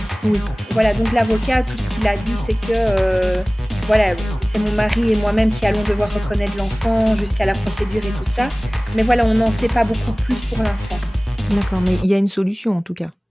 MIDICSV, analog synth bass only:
0, 0, Header, 1, 2, 480
1, 0, Start_track
1, 0, Key_signature, 5, "minor"
1, 0, Tempo, 480000
1, 1543, Time_signature, 4, 2, 24, 8
1, 12054, End_track
2, 0, Start_track
2, 0, Title_t, "Analog synth bass"
2, 0, Program_c, 0, 38
2, 342, Note_on_c, 0, 32, 82
2, 534, Note_off_c, 0, 32, 0
2, 822, Note_on_c, 0, 32, 84
2, 920, Note_off_c, 0, 32, 0
2, 946, Note_on_c, 0, 32, 96
2, 1134, Note_off_c, 0, 32, 0
2, 1302, Note_on_c, 0, 32, 96
2, 1494, Note_off_c, 0, 32, 0
2, 1782, Note_on_c, 0, 32, 104
2, 1974, Note_off_c, 0, 32, 0
2, 2262, Note_on_c, 0, 32, 87
2, 2454, Note_off_c, 0, 32, 0
2, 2742, Note_on_c, 0, 32, 86
2, 2840, Note_off_c, 0, 32, 0
2, 2866, Note_on_c, 0, 32, 94
2, 3054, Note_off_c, 0, 32, 0
2, 3222, Note_on_c, 0, 32, 94
2, 3414, Note_off_c, 0, 32, 0
2, 3702, Note_on_c, 0, 32, 97
2, 3894, Note_off_c, 0, 32, 0
2, 4181, Note_on_c, 0, 32, 85
2, 4374, Note_off_c, 0, 32, 0
2, 4661, Note_on_c, 0, 32, 86
2, 4759, Note_off_c, 0, 32, 0
2, 4784, Note_on_c, 0, 32, 91
2, 4974, Note_off_c, 0, 32, 0
2, 5141, Note_on_c, 0, 32, 92
2, 5333, Note_off_c, 0, 32, 0
2, 5621, Note_on_c, 0, 32, 104
2, 5813, Note_off_c, 0, 32, 0
2, 6102, Note_on_c, 0, 32, 86
2, 6294, Note_off_c, 0, 32, 0
2, 6582, Note_on_c, 0, 32, 85
2, 6680, Note_off_c, 0, 32, 0
2, 6705, Note_on_c, 0, 32, 93
2, 6894, Note_off_c, 0, 32, 0
2, 7062, Note_on_c, 0, 32, 96
2, 7254, Note_off_c, 0, 32, 0
2, 7542, Note_on_c, 0, 32, 101
2, 7734, Note_off_c, 0, 32, 0
2, 8022, Note_on_c, 0, 32, 87
2, 8214, Note_off_c, 0, 32, 0
2, 8502, Note_on_c, 0, 32, 85
2, 8600, Note_off_c, 0, 32, 0
2, 8626, Note_on_c, 0, 32, 88
2, 8814, Note_off_c, 0, 32, 0
2, 8982, Note_on_c, 0, 32, 94
2, 9174, Note_off_c, 0, 32, 0
2, 9462, Note_on_c, 0, 32, 100
2, 9654, Note_off_c, 0, 32, 0
2, 9942, Note_on_c, 0, 32, 87
2, 10134, Note_off_c, 0, 32, 0
2, 10423, Note_on_c, 0, 32, 88
2, 10521, Note_off_c, 0, 32, 0
2, 10546, Note_on_c, 0, 32, 93
2, 10735, Note_off_c, 0, 32, 0
2, 10903, Note_on_c, 0, 32, 98
2, 11094, Note_off_c, 0, 32, 0
2, 11382, Note_on_c, 0, 32, 100
2, 11574, Note_off_c, 0, 32, 0
2, 11862, Note_on_c, 0, 32, 85
2, 12054, Note_off_c, 0, 32, 0
2, 12054, End_track
0, 0, End_of_file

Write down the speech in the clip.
Oui. Voilà, donc l'avocat, tout ce qu'il a dit, c'est que euh, voilà, c'est mon mari et moi-même qui allons devoir reconnaître l'enfant jusqu'à la procédure et tout ça. Mais voilà, on n'en sait pas beaucoup plus pour l'instant. D'accord. Mais il y a une solution, en tout cas.